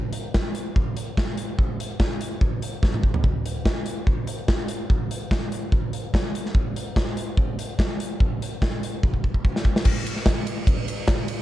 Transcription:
0.13 closed hi-hat
0.34 kick, snare
0.55 closed hi-hat
0.76 kick
0.97 closed hi-hat
1.17 kick, snare
1.37 closed hi-hat
1.59 kick
1.80 closed hi-hat
2.00 kick, snare
2.21 closed hi-hat
2.41 kick
2.62 closed hi-hat
2.83 kick, snare
2.94 mid tom
3.03 kick
3.14 floor tom
3.24 kick
3.46 closed hi-hat
3.65 kick, snare
3.86 closed hi-hat
4.07 kick
4.27 closed hi-hat
4.48 kick, snare
4.68 closed hi-hat
4.90 kick
5.11 closed hi-hat
5.31 kick, snare
5.52 closed hi-hat
5.72 kick
5.93 closed hi-hat
6.14 kick, snare
6.35 closed hi-hat
6.46 snare
6.55 kick
6.76 closed hi-hat
6.96 kick, snare
7.17 closed hi-hat
7.37 kick
7.59 closed hi-hat
7.79 kick, snare
8.00 closed hi-hat
8.20 kick
8.42 closed hi-hat
8.62 kick, snare
8.83 closed hi-hat
9.03 kick
9.14 kick
9.24 kick
9.34 kick
9.45 kick
9.56 snare
9.65 kick
9.76 snare
9.84 kick, crash, shaker
10.06 ride, shaker
10.16 snare
10.26 kick, snare, ride, shaker
10.47 ride, shaker
10.67 kick, ride, shaker
10.88 ride, shaker
11.08 kick, snare, ride, shaker
11.28 ride, shaker

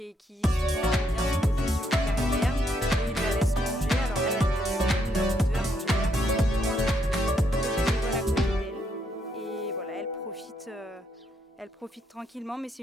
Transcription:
0.43 D2 A3 D4 F#4 C#5 D5 C#6, kick, closed hi-hat, cabasa
0.59 A4, cabasa
0.69 open hi-hat
0.83 A1 C#4 F#4 C#5 D5, cabasa
0.93 E5, kick, clap, closed hi-hat, cabasa
1.08 A1, cabasa
1.18 C#4 F#4 C#5 D5, open hi-hat, high conga
1.22 F#5
1.33 F#2, closed hi-hat, cabasa
1.43 kick, closed hi-hat, cabasa
1.57 C#4 F#4 E5, low conga, cabasa
1.68 D2, open hi-hat
1.83 cabasa
1.92 C#4 F#4 D5 E5, kick, clap, closed hi-hat, cabasa
2.07 G1, closed hi-hat, cabasa
2.17 G3 B3 E4 G4 D5 E5, open hi-hat, low conga
2.30 D5, closed hi-hat, cabasa
2.40 G1 B3 G4 E5 A5 B5, kick, closed hi-hat, cabasa
2.57 cabasa
2.67 open hi-hat
2.81 D1 B3 G4 E5, cabasa
2.91 D5, kick, clap, closed hi-hat, cabasa
3.06 E1, cabasa
3.16 B3 G4 E5, clap, open hi-hat, high conga
3.31 B1 D5, closed hi-hat, cabasa
3.41 kick, closed hi-hat, cabasa
3.55 B3 G4 D5 G5, low conga, cabasa
3.66 open hi-hat
3.81 G1, cabasa
3.91 B3 G4 E5, kick, clap, closed hi-hat, cabasa
4.06 closed hi-hat, cabasa
4.15 B3 G4 C#5 E5, open hi-hat, low conga
4.30 closed hi-hat, cabasa
4.40 E1 G3 E4 F#4 D5, kick, closed hi-hat, cabasa
4.56 B4, cabasa
4.65 open hi-hat
4.79 B1 G3 F#4 C#5 D5, cabasa
4.90 kick, clap, closed hi-hat, cabasa
5.05 D1, cabasa
5.14 G3 F#4 C#5 D5, open hi-hat, high conga
5.29 G1, closed hi-hat, cabasa
5.40 kick, closed hi-hat, cabasa
5.54 G3 F#4 E5, low conga, cabasa
5.64 E1, open hi-hat
5.79 cabasa
5.89 G3 F#4 D5 E5, kick, clap, closed hi-hat, cabasa
6.04 A1, closed hi-hat, cabasa
6.13 A3 G4 A4 C#5, open hi-hat, low conga
6.18 E5
6.28 C#5 E5, closed hi-hat, cabasa
6.38 A1 A3 G4 C#5, kick, closed hi-hat, cabasa
6.53 B5, cabasa
6.62 E5 C#6, open hi-hat
6.78 E1 A3 G4 C#5, cabasa
6.88 C#5, kick, clap, closed hi-hat, cabasa
7.03 G1, closed hi-hat, cabasa
7.13 A3 G4 C#5, clap, open hi-hat, high conga
7.28 C#2 D5, closed hi-hat, cabasa
7.38 kick, closed hi-hat, cabasa
7.52 A3 G4 C#5 E5, closed hi-hat, low conga, cabasa
7.62 A3 G4 C#5, open hi-hat
7.77 A1 A3 G4 E5, cabasa
7.87 kick, clap, closed hi-hat, cabasa
8.02 A3 G4 E5, closed hi-hat, cabasa
8.12 G4, open hi-hat, low conga
8.27 C#2, closed hi-hat, cabasa
8.36 E1 G3 E4 F#4 G4 D5, kick, snare
8.46 B4
8.54 F#5
8.60 G5

